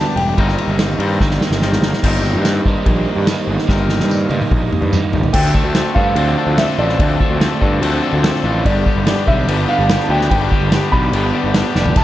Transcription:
Already playing: overdriven electric guitar G2 D3 G3 B3 D4, clean electric guitar G2 D3 G3 B3 D4 G4, string machine G4 D5 B5 D6, upright piano A5
0.16 picked electric bass E1, upright piano G5, ride
0.37 picked electric bass G1, overdriven electric guitar G2 D#3 G3 A#3 D#4, clean electric guitar G3 C4 D#4 A#4, string machine C5 A#5 D#6, kick, ride
0.48 snare
0.58 ride
0.68 picked electric bass G1
0.79 snare, ride
0.99 picked electric bass G2, clean electric guitar G3 C4 D#4 A#4, ride
1.20 picked electric bass G1, overdriven electric guitar G2 D#3 G3 A#3 D#4, kick, snare
1.31 snare
1.41 snare
1.51 picked electric bass G1, snare
1.62 clean electric guitar G3 C4 D#4 A#4, snare
1.73 snare
1.81 picked electric bass G1, snare
1.93 snare
2.01 picked electric bass G1, overdriven electric guitar G2 D#3, clean electric guitar G3 C4, string machine G4 C5 A#5 D#6, kick, crash
2.05 overdriven electric guitar G3 A#3 D#4, clean electric guitar D#4 A#4
2.24 snare
2.34 picked electric bass G2
2.45 snare, tambourine, crash
2.66 picked electric bass G2, overdriven electric guitar G2 D#3 G3 A#3 D#4, kick
2.86 picked electric bass A#1, kick, crash
3.16 picked electric bass G2
3.27 overdriven electric guitar G2 D#3 G3 A#3 D#4, snare, tambourine, crash
3.48 picked electric bass G1
3.59 snare
3.67 picked electric bass G1, overdriven electric guitar G2 D#3 G3 A#3 D#4, clean electric guitar G3 C4 D#4, kick, snare
3.71 clean electric guitar A#4
3.89 snare
3.99 picked electric bass G2, snare
4.10 high tom, tambourine
4.29 picked electric bass G2, overdriven electric guitar G2 D#3 G3 A#3 D#4, high tom
4.41 mid tom
4.51 picked electric bass A#1, kick, mid tom
4.73 mid tom
4.82 picked electric bass G2, mid tom
4.92 overdriven electric guitar G2 D#3 G3 A#3 D#4, mid tom, tambourine
5.12 picked electric bass G1, floor tom
5.23 floor tom
5.33 picked electric bass D2, clean electric guitar D3 F3 C4 D4 A4, overdriven electric guitar D3, string machine F4 C5 A5 D6, upright piano G5, kick, crash
5.54 overdriven electric guitar A3, clean electric guitar C4 D4 A4, kick
5.64 picked electric bass D2
5.75 clean electric guitar F3 C4 D4 A4, overdriven electric guitar A3, snare, crash
5.95 picked electric bass G2, overdriven electric guitar D3, clean electric guitar D3 F3 C4 D4 A4, upright piano F5, kick
6.16 picked electric bass D2, clean electric guitar F3 C4 D4 A4, overdriven electric guitar C4, crash
6.38 clean electric guitar D3 F3 C4 D4 A4, overdriven electric guitar F4
6.47 picked electric bass D2
6.58 clean electric guitar F3 C4 D4 A4, overdriven electric guitar C4, upright piano E5, snare, crash
6.69 snare
6.79 picked electric bass A1, clean electric guitar C4 D4 A4, overdriven electric guitar F4, upright piano D5
6.89 snare
6.99 picked electric bass D2, overdriven electric guitar D3, clean electric guitar D3 F3 C4 D4 A4, upright piano D5, kick, crash
7.20 overdriven electric guitar A3, clean electric guitar C4 D4 A4, kick
7.30 picked electric bass D2
7.41 clean electric guitar F3 C4 D4 A4, overdriven electric guitar A3, snare, crash
7.61 picked electric bass G2, overdriven electric guitar D3, clean electric guitar D3 F3 C4 D4 A4, kick
7.81 picked electric bass D2, clean electric guitar F3 C4 D4 A4, overdriven electric guitar C4, crash
8.02 clean electric guitar D3 F3 C4 D4 A4, overdriven electric guitar F4
8.13 picked electric bass D2
8.23 clean electric guitar F3 C4 D4 A4, overdriven electric guitar C4, snare, crash
8.35 snare
8.44 picked electric bass A1, clean electric guitar C4 D4 A4, overdriven electric guitar F4
8.64 picked electric bass G1, overdriven electric guitar G2, clean electric guitar G2 D3 G3 B3 D4 G4, string machine G4 D5 B5, upright piano D5, kick, crash
8.86 overdriven electric guitar D3, clean electric guitar G3 B3 D4 G4, kick
8.96 picked electric bass G1
9.06 clean electric guitar G3 B3 D4 G4, overdriven electric guitar G3, snare, crash
9.27 picked electric bass B1, clean electric guitar G2 D3 G3 B3 D4 G4, overdriven electric guitar D3, upright piano E5, kick
9.47 picked electric bass G1, clean electric guitar G3 B3 D4 G4, overdriven electric guitar B3, crash
9.69 clean electric guitar G2 D3 G3 B3 D4 G4, overdriven electric guitar D4, upright piano F5
9.79 picked electric bass G1
9.89 clean electric guitar G3 B3 D4 G4, overdriven electric guitar B3, snare, crash
10.00 upright piano A5, snare
10.09 picked electric bass D2, clean electric guitar G3 B3 D4 G4, overdriven electric guitar D4, upright piano G5
10.21 snare
10.30 picked electric bass G1, clean electric guitar G2 D3 G3 B3 D4 G4, overdriven electric guitar G2, upright piano G5, kick, crash
10.51 overdriven electric guitar D3, clean electric guitar G3 B3 D4 G4, kick
10.61 picked electric bass G1
10.72 clean electric guitar G3 B3 D4 G4, overdriven electric guitar G3, snare, crash
10.92 picked electric bass B1, clean electric guitar G2 D3 G3 B3 D4 G4, overdriven electric guitar D3, upright piano B5, kick
11.13 picked electric bass G1, clean electric guitar G3 B3 D4 G4, overdriven electric guitar B3, crash
11.34 clean electric guitar G2 D3 G3 B3 D4 G4, overdriven electric guitar D4
11.44 picked electric bass G1
11.54 clean electric guitar G3 B3 D4 G4, overdriven electric guitar B3, snare, crash
11.75 picked electric bass F1, clean electric guitar G3 B3 D4 G4, overdriven electric guitar D4, snare
11.86 floor tom
11.95 picked electric bass E1, clean electric guitar E2 B2 E3 G3 B3 E4, overdriven electric guitar E3, string machine G4 E5 E6, upright piano A5, kick, tambourine, crash

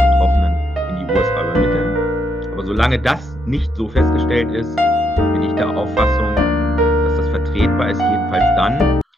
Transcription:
Already playing: upright bass C2, grand piano G3 A3 D#4 F5
0.35 upright bass D2
0.76 grand piano D#5
1.09 grand piano B4
1.15 upright bass A1, grand piano C5
1.54 upright bass A#1, grand piano A#2 F3 D4 B4
1.95 grand piano A#4
2.76 upright bass D2
3.56 upright bass D2
3.96 upright bass D#2, grand piano F#3 A#3 D#4
4.78 grand piano F5
5.16 upright bass F2, grand piano G3 A3 D#4
5.57 grand piano D#5
5.97 upright bass C2, grand piano C5
6.37 upright bass D2, grand piano F3 A#3 D4 D5
6.78 grand piano A#4
7.59 upright bass F2, grand piano F3 A#3 D4
8.00 grand piano F#5
8.33 grand piano F#5
8.39 upright bass A#1, grand piano F5
8.80 upright bass C2, grand piano G3 A3 D#4 D5

